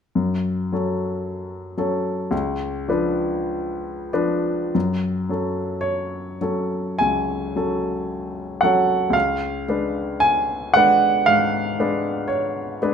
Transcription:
grand piano
0.15 F#2
0.72 F#3 C#4 A4
1.77 F#3 C#4 A4
2.31 C#2
2.88 F3 D4 B4
4.13 F3 D4 B4
4.75 F#2
5.29 F#3 C#4 A4
5.81 C#5
6.41 F#3 C#4 A4
6.99 C#2 G#5
7.56 F#3 C#4 A4
8.61 F#3 C#4 A4 F#5
9.10 C#2 F5
9.68 G#3 D4 B4
10.20 G#5
10.74 G#3 D4 B4 F#5
11.26 G#2 F5
11.79 G#3 D4 B4
12.28 C#5
12.82 G#3 D4 B4

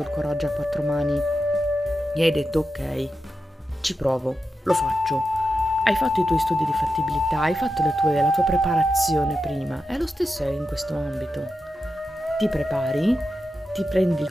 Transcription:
shakuhachi
0.04 D5
4.69 A5
7.37 G5
9.34 D#5
10.24 D#5
10.35 D5
11.46 D#5
12.25 E5
12.47 D#5
12.70 E5
12.92 D#5
13.68 D5

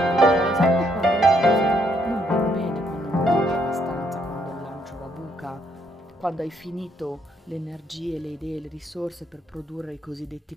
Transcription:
upright piano
Already playing: F1 F2 C3 F3 G3 C4 A4 C5 F5 G5
0.18 C4 D5 G5
0.22 A#4
0.60 F2 C5 E5
1.03 D5 F5
1.22 E5 G5
1.43 F3 G3 A3 C5 F5
2.29 F3 G3 A3
3.14 F2
3.19 C3
3.24 A3 F5
3.29 F4
3.35 G4
3.39 C5

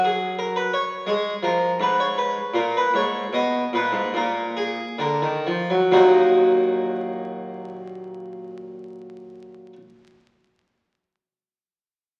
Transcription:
harpsichord
Already playing: F#3
0.05 G#4
0.39 A#4
0.56 B4
0.74 C#5
1.06 G#3 G#4
1.43 F3 A#4
1.80 G#2 B4
2.00 C#5
2.18 B4
2.54 A#2 A#4
2.77 B4
2.94 G#2 C#5
3.33 B2 D#5
3.73 A#2 B4
3.92 G#2
4.14 A#2 A#4
4.57 G#4
4.99 D3 A#4
5.22 D#3
5.47 F3
5.70 F#3
5.92 D#2 A#2 F#3 A#3 D#4 F#4 D#5

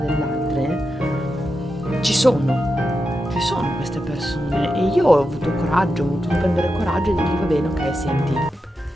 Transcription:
harp
Already playing: C2 C5 D#5 G5
0.08 D#3 A3 D#4 F5
0.70 D#5
1.00 C#2 F3 B3 D#4 C#5
1.85 C2 G3
1.89 A#3 D#4 D#5
2.48 F5
2.77 A#1 G5
3.06 G#5
3.36 A#5
3.63 A#3 C4 D#4 G#5
4.22 G5
4.52 A#1 G#3 D#4 G4 F5
5.41 A#1 F3 D#4 G4
6.29 F2 F3 D#4 G#4 G5
6.58 G#5
6.88 A#5
7.18 D#2 F#3 C#4 F4 G#5
7.79 F#5
8.06 C#2 E3 C#4 G#5
8.11 D#4
8.36 A#5

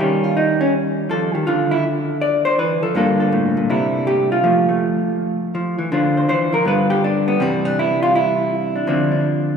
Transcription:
hollow-body jazz guitar
0.00 D#3 G3 C#4 G4
0.24 F4
0.37 D#4
0.61 C#4
1.10 F3 A4
1.34 D#3 G4
1.47 D3 F4
1.71 E4
2.21 D5
2.45 C5
2.59 E3 B4
2.83 F3 A4
2.95 G2 D3 A#3 F4 A4
3.20 A4
3.32 A2
3.57 A#2
3.70 C3 G3 E4
4.07 G4
4.32 F4
4.44 F3 A3
4.69 A3
5.55 F3
5.79 E3
5.92 D3 D4 F4 C5
6.17 C5
6.29 E3 C5
6.53 F3 A#4
6.65 G2 D3 B3 F4 B4
6.90 G4
7.04 D4
7.28 B3
7.40 C3 E3 G3 C4
7.65 D4
7.79 E4
8.03 F4
8.15 E4
8.76 D4
8.87 D3 F3 C4 D4
9.12 D4

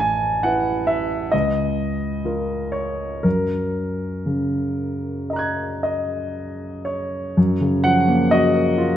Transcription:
grand piano
Already playing: A1 A5
0.00 G#5
0.43 E4 B4 F#5
0.87 E5
1.32 C#2 D#5
2.25 F4 A#4
2.72 C#5
3.23 F#2 A#4
4.26 C#3
5.30 D#5 A#5
5.36 F#6 G#6
5.83 D#5
6.85 C#5
7.37 F#2
7.61 C#3
7.84 F3 F#5
8.08 A#3
8.31 F#4 D#5
8.55 A#4
8.78 F4

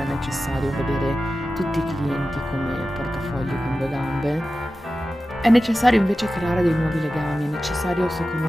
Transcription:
pipe organ
Already playing: D4
0.05 E1 E2
0.27 F1 F2 A#5
0.49 G1 G2
0.72 A1 A2 E4 C#5
1.17 F5
1.39 G1 G2
1.62 A1 A2 E5
1.85 G1 G2
2.08 F1 F2 F4 D5
2.31 E1 E2
2.54 F1 F2
2.78 G1 G2
3.00 A1 A2
3.23 A#1 A#2
3.46 B1 B2 E4 G5
3.70 D4
3.93 C2 C3 E4
4.38 D2 D3 F4
4.83 E2 E3 G4 E5
5.05 C5
5.28 C2 C3 A4 D5
5.52 E5
5.73 D2 D3 A#4 D5
5.96 C5
6.18 C2 C3 A4 C5
6.41 A1 A2
6.63 A#1 A#2
7.08 C2 C3
7.52 D2 D3 G4 A#4
7.97 E2 E3
8.20 F4
8.41 F2 F3 E4

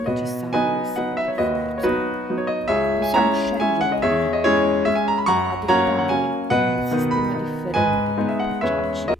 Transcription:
grand piano
0.06 B2 F#4 B4 D#5
0.53 F#3 B3 D#4 B4 D#5 G#5
0.96 F#3 B3 D#4 B4 D#5 F#5
1.17 E5
1.28 C#5
1.38 D#2 F#4 B4 D#5
1.78 C#5
1.83 F#3 B3 D#4 F#4 B4
2.30 F#3 B3 D#4
2.38 C#5
2.47 D#5
2.68 C#2 G#4 C#5 E5
3.02 G#5
3.14 G#3 C#4 E4 C#5 E5 A#5
3.60 G#3 C#4 E4 C#5 E5 G#5
3.81 F#5
3.92 D#5
4.02 E2 G#4 C#5 E5
4.33 D#5
4.44 G#3 C#4 E4 G#4 C#5
4.85 G#3 C#4 E5
4.95 G#5
5.08 A#5
5.18 B5
5.26 F#2 F#5 A#5 C#6
5.68 F#3 A#3 C#4 C#5 F#5 A#5
5.99 F#5
6.09 F#3 A#3 C#4 G#5
6.50 B2 B4 D#5 F#5
6.91 D#3 B3 D#4
7.11 B5
7.34 D#3 B3 D#4
7.74 G#2 B4 D#5 G#5
8.17 G#3 B3 D#4
8.28 E5
8.39 F#5
8.61 E2 G#3 B3 C#4 B4 C#5 E5
9.08 F#3 A#3 C#4 F#4 A#4 D#5

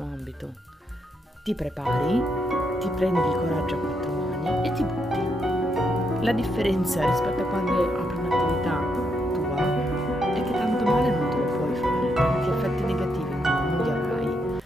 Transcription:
grand piano
1.85 B1 B4 F#5 B5
2.03 F#4
2.21 D4
2.36 F#4
2.51 D4 C#5 C#6
2.70 F#4
2.85 F#3
3.01 F#4
3.15 F#2 B4 F#5 B5
3.34 F#4
3.50 D4
3.67 F#4
3.84 D4
4.00 F#4
4.16 F#3
4.33 F#4
4.46 A#1 F#4 C#5 F#5
4.65 C#4
4.80 E4
4.98 C#4
5.11 F#3 G4 G5
5.29 C#4
5.43 F#3 F#4 F#5
5.62 C#4
5.76 A#1 A#4 F#5 A#5
5.94 F#3
6.10 E4
6.26 C#4
6.43 F#3
6.58 C#4
6.73 F#3
6.89 C#4
7.02 B1 B4 F#5 B5
7.21 F#4
7.38 D4
7.54 F#4
7.67 B3 C#5 C#6
7.85 F#4
8.01 F#3
8.18 F#4
8.31 F#2 B4 F#5 B5
8.49 F#4
8.66 D4
8.82 F#4
8.97 B3
9.13 F#4
9.29 F#3
9.44 F#4
9.58 D2 F#4 D5 F#5
9.76 B3
9.92 D4
10.08 B3
10.22 F#3 G4 G5
10.39 B3
10.54 F#3 F#4 F#5
10.73 B3
10.86 D2 B4 F#5 B5
11.05 F#3
11.21 D4
11.37 B3
11.53 F#3
11.70 B3
11.83 F#3 B4 B5
12.02 B3
12.16 C#2 E5 C#6 E6
12.35 F#4
12.51 A#3
12.67 F#4
12.83 A#3
13.00 F#4
13.15 F#3
13.32 F#4
13.45 C#3 F#5 C#6 F#6
13.63 F#4
13.79 A#3
13.95 F#4
14.11 A#3
14.26 F#4
14.43 F#3

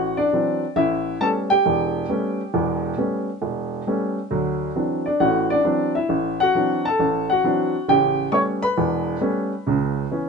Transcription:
upright piano
Already playing: A1 F#4 F#5
0.17 D4 D5
0.33 E3 F#3 C4 D4
0.76 A1 E4 E5
1.20 G3 A3 B3 C#4 A4 A5
1.50 G4 G5
1.66 E1 E2
2.09 G3 A3 B3 C#4
2.54 E1 E2
2.97 G3 A3 B3 C#4
3.42 E1
3.87 G3 A3 B3 C#4
4.31 D2 F#3
4.76 E3 F#3 C4 D4
5.06 D4 D5
5.20 A1 A2 F#4 F#5
5.50 D4 D5
5.65 E3 F#3 C4 D4
5.95 E4 E5
6.09 A1
6.40 F#4 F#5
6.55 E3 F#3 C4 D4
6.85 A4 A5
6.99 A1
7.30 F#4 F#5
7.44 E3 F#3 C4 D4
7.88 A1 C#3 G4 G5
8.32 G3 A3 B3 C#4 C#5 C#6
8.62 B4 B5
8.78 E1 E2
9.21 G3 A3 B3 C#4
9.67 C#2 C#3
10.11 E3 B3 C#4

